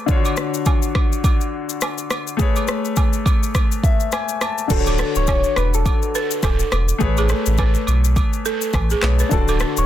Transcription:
0.06 D3 D4 F4, kick, shaker
0.11 C#5
0.16 F#4
0.25 high agogo, shaker
0.37 cross-stick, shaker
0.54 shaker
0.66 kick, high agogo, low woodblock, shaker
0.82 shaker
0.95 kick, cross-stick, high agogo
1.12 shaker
1.24 kick, high agogo, shaker
1.41 shaker
1.69 shaker
1.81 cross-stick, high agogo, low woodblock, shaker
1.98 shaker
2.10 cross-stick, high agogo, shaker
2.27 shaker
2.37 A3 G#4 B4, kick, shaker
2.42 C#5
2.56 high agogo, shaker
2.68 cross-stick, shaker
2.85 shaker
2.96 kick, high agogo, low woodblock, shaker
3.13 shaker
3.26 kick, high agogo, shaker
3.43 shaker
3.55 kick, cross-stick, high agogo, shaker
3.72 shaker
3.83 E5, kick, shaker
4.00 shaker
4.12 G#5, cross-stick, high agogo, low woodblock, shaker
4.29 shaker
4.41 A5, cross-stick, high agogo, shaker
4.58 shaker
4.68 D1 D3 D4 F#4 A4, kick, crash, shaker
4.73 C5
4.79 C#5
4.86 A4, high agogo, shaker
4.98 B4, cross-stick, shaker
5.15 D1 C#5, shaker
5.27 C#5, kick, high agogo, low woodblock, shaker
5.44 shaker
5.56 E1 B4, cross-stick, high agogo, shaker
5.74 A4, shaker
5.86 kick, high agogo, shaker
6.02 shaker
6.15 B4, shaker
6.31 shaker
6.43 D1 A4, kick, cross-stick, high agogo, low woodblock, shaker
6.59 shaker
6.72 E1, cross-stick, high agogo, shaker
6.89 shaker
6.98 A1 A3 G#4 B4, kick, shaker
7.03 C#5
7.17 G#4, high agogo, shaker
7.29 A4, cross-stick, shaker
7.46 A1, shaker
7.58 B4, kick, high agogo, low woodblock, shaker
7.74 shaker
7.87 B1, high agogo, shaker
8.05 shaker
8.16 kick, high agogo, shaker
8.33 shaker
8.45 A4, shaker
8.62 shaker
8.73 A1, kick, cross-stick, high agogo, low woodblock, shaker
8.90 G#4, shaker
9.01 B1 A3 G#4 B4 C#5, cross-stick, clap, high agogo, shaker
9.19 B4, shaker
9.29 D1 D3 D4 F#4 A4, kick, shaker
9.34 D5
9.48 A4, high agogo, shaker
9.60 B4, cross-stick, shaker
9.77 D1 C#5, shaker

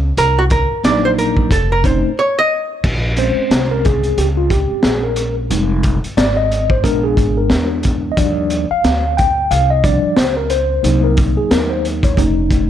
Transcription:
Already playing: C#2
0.17 C2 A#4, closed hi-hat
0.39 F#4
0.50 A#4, kick, closed hi-hat
0.71 muted upright bass stroke
0.84 A#1 F#3 A#3 D4 D#4 D5, snare, closed hi-hat
1.05 C5
1.18 A#4, closed hi-hat
1.37 kick
1.51 F1 A4, kick, closed hi-hat
1.72 A#4
1.84 A3 C4 C#4 D#4 C5, kick, closed hi-hat
2.04 muted upright bass stroke
2.19 C#5
2.39 D#5
2.84 A#1, kick, crash
3.17 G#3 C4 C#4 C5, closed hi-hat
3.37 muted upright bass stroke
3.51 C2, snare, closed hi-hat
3.71 A#4
3.85 G#4, kick, closed hi-hat
4.03 closed hi-hat
4.17 C#2 G4, closed hi-hat
4.37 F4
4.50 G4, kick, closed hi-hat
4.71 muted upright bass stroke
4.83 A#1 G#4, snare, closed hi-hat
5.03 A#4
5.16 closed hi-hat
5.50 F1 G3 G#3 D#4, closed hi-hat
5.83 kick, closed hi-hat
6.04 muted upright bass stroke, closed hi-hat
6.17 G#1 D5, snare, closed hi-hat
6.37 D#5
6.52 closed hi-hat
6.70 C5, kick
6.83 A#1 G#3 B3 D4 A#4, kick, closed hi-hat
7.04 G#4
7.17 G#1, kick, closed hi-hat
7.37 A#4
7.50 E2, snare, closed hi-hat
7.83 kick, closed hi-hat
8.12 D#5
8.17 D#2 F3 G3 D4 D5, kick, closed hi-hat
8.50 closed hi-hat
8.71 F5, muted upright bass stroke
8.84 D2, snare, closed hi-hat
9.17 G5, kick, closed hi-hat
9.51 C2 F5, closed hi-hat
9.70 D#5
9.83 F3 G3 D4 D5, kick, closed hi-hat
10.04 muted upright bass stroke
10.17 C#2 C5, snare, closed hi-hat
10.37 A#4
10.50 C5, closed hi-hat
10.83 C2 F#3 A#3 D#4, closed hi-hat
11.04 A#4
11.17 kick, closed hi-hat
11.37 G#4, muted upright bass stroke
11.51 D#2 A#4, snare, closed hi-hat
11.71 C5
11.85 closed hi-hat
12.03 C#5, kick, closed hi-hat
12.17 F1 A3 C#4 D#4, kick, closed hi-hat
12.51 kick, closed hi-hat

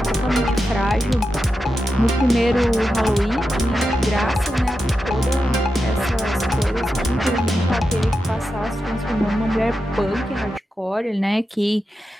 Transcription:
Already playing: F1 G3 A#3 G4
0.05 closed hi-hat
0.14 G1, closed hi-hat
0.26 G#1
0.36 A#3 G4 F5, closed hi-hat
0.48 G#1, low woodblock
0.58 snare, closed hi-hat
0.91 kick, low woodblock
1.01 closed hi-hat
1.12 kick
1.22 closed hi-hat, low woodblock
1.34 G1, closed hi-hat
1.44 C2 C4 F4, kick, closed hi-hat
1.65 C2, low woodblock
1.77 closed hi-hat
1.87 closed hi-hat
2.09 C4 G4 F5, closed hi-hat
2.20 low woodblock
2.30 snare, closed hi-hat
2.52 C2
2.64 kick
2.73 closed hi-hat
2.95 C2, closed hi-hat
3.07 C2, closed hi-hat, low woodblock
3.16 A#1, kick, closed hi-hat
3.38 low woodblock
3.50 closed hi-hat
3.60 C2, closed hi-hat
3.71 D2
3.81 C4 G4 F5, closed hi-hat
3.93 C2, low woodblock
4.03 snare, closed hi-hat
4.15 C2
4.36 C2, kick, low woodblock
4.46 closed hi-hat
4.58 kick
4.68 closed hi-hat, low woodblock
4.79 C2, closed hi-hat
4.89 C2, kick, closed hi-hat
5.11 C2, low woodblock
5.23 closed hi-hat
5.32 closed hi-hat
5.54 C4 G4 F5, closed hi-hat
5.66 low woodblock
5.75 snare, closed hi-hat
5.97 C2
6.09 kick
6.19 closed hi-hat
6.40 C2, closed hi-hat
6.52 C2, closed hi-hat, low woodblock
6.62 A#1, kick, closed hi-hat
6.83 low woodblock
6.95 closed hi-hat
7.05 C2, closed hi-hat
7.17 D2
7.26 C4 G4 F5, closed hi-hat
7.38 F2, low woodblock
7.48 snare, closed hi-hat, high tom
7.60 high tom
7.70 C2, high tom
7.81 F2, kick, mid tom, low woodblock
7.91 closed hi-hat, mid tom
8.03 kick, mid tom
8.13 closed hi-hat, mid tom, low woodblock
8.25 closed hi-hat, mid tom
8.34 G1 G3 A#3 D4, closed hi-hat
8.78 closed hi-hat
9.21 snare
9.64 closed hi-hat
9.86 closed hi-hat
10.07 C2 D#3 C4, closed hi-hat
10.50 closed hi-hat

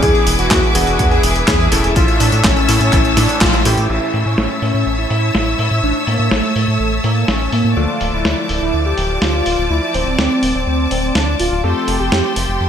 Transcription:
Already playing: E3 B3 D4 E4 G#4 D6
0.02 E2 G#4 B4 E5 G#5, kick, closed hi-hat, tambourine
0.15 tambourine
0.27 E1, open hi-hat, tambourine
0.39 E1 F#4, closed hi-hat, tambourine
0.51 E2, kick, snare, clap, closed hi-hat, tambourine
0.63 tambourine
0.75 E1 E3 B3 D4 E4 F#4 G#4, open hi-hat, tambourine
0.87 E1, closed hi-hat, tambourine
0.99 E2, kick, closed hi-hat, tambourine
1.11 G#4, tambourine
1.23 E1, open hi-hat, tambourine
1.36 closed hi-hat, tambourine
1.48 E2 G#4, kick, snare, clap, closed hi-hat, tambourine
1.60 tambourine
1.72 E1 A2 A3 C#4 E4 A4, open hi-hat, tambourine
1.84 E1, closed hi-hat, tambourine
1.96 A1 F4 C#5 A5 E6, kick, closed hi-hat, tambourine
2.08 closed hi-hat, tambourine
2.20 A2 D4, open hi-hat, tambourine
2.32 A2, closed hi-hat, tambourine
2.44 A1 C#4, kick, snare, clap, closed hi-hat, tambourine
2.56 closed hi-hat, tambourine
2.69 A2 A3 C#4 E4 A4, open hi-hat, tambourine
2.81 A2 C#4, closed hi-hat, tambourine
2.93 A1, kick, clap, closed hi-hat, tambourine
3.05 closed hi-hat, tambourine
3.17 A2 D4, snare, open hi-hat, tambourine
3.29 closed hi-hat, tambourine
3.41 A1 F4, kick, snare, clap, open hi-hat, tambourine
3.53 closed hi-hat, tambourine
3.65 A2 E3 A3 C#4 E4 G4, open hi-hat, tambourine
3.77 A2, closed hi-hat, tambourine
3.89 A1 A2 A3 C#4 E4 A4 C#5 E5 A5 E6, crash
4.14 A2, open hi-hat
4.26 A2 C#4
4.38 A1, snare
4.62 A2 C#4, open hi-hat
4.74 A2
4.86 A1
4.98 E4
5.10 A2, open hi-hat
5.35 A1 E4, snare
5.59 A2, open hi-hat
5.71 A2
5.83 A1 D4
6.07 A2 A#3, open hi-hat
6.19 A2
6.31 A1 A3, snare
6.56 A2, open hi-hat
6.68 A2 A3
6.80 A1
7.04 A2 A#3, open hi-hat
7.28 A1 C#4, snare
7.52 A2 A#3, open hi-hat
7.65 A2
7.77 D2 D3 F3 A3 D4 F4 A4 D5 D6
8.01 D1, open hi-hat
8.13 D1 E4
8.25 D2, snare
8.49 D1 E4, open hi-hat
8.61 D1
8.73 D2
8.85 G4
8.98 D1, open hi-hat
9.22 D2 F4, snare
9.46 D1, open hi-hat
9.58 D1
9.70 D2 E4
9.94 D1 C4, open hi-hat
10.06 D1
10.18 D2 C4, snare
10.43 D1, open hi-hat
10.55 D1 C4
10.67 D2
10.91 D1 C4, open hi-hat
11.15 D2 D4, snare
11.39 D1 F4, open hi-hat
11.52 D1
11.64 F2 F3 A3 C4 G4 A4 G5 C6
11.88 F1, open hi-hat
12.00 F1 G4
12.12 F2, snare
12.36 F1 G4, open hi-hat
12.48 F1
12.60 F2

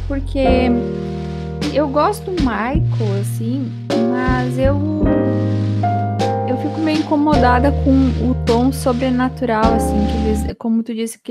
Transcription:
Already playing: F1 G#3 A#3 C#4 F4 C#5 G5
0.44 G3 A#3 A#4 C#5 F5, brush sweep
0.49 D#2 F4
1.62 brush sweep, snare, hi-hat pedal
2.37 D2, snare
2.75 A#2, brush sweep
3.90 F4 G4 C#5, brush sweep, snare, hi-hat pedal
4.28 C3
4.64 G2
5.00 G#2 G3 A#3 C4
5.05 D#4 G4 C5 D#5, brush sweep
5.83 F5
6.19 A#4 C5 G5, brush sweep, snare, hi-hat pedal
6.94 snare
7.32 D#2 A#4 C5 F5, brush sweep, snare
8.47 brush sweep, snare, hi-hat pedal
9.62 D2 F3 G#3 C4 C5 G5, brush sweep, snare
9.67 D4

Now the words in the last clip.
Porque eu gosto do Michael, assim, mas eu eu fico meio incomodada com o tom sobrenatural, assim, que eles, como tu disse, que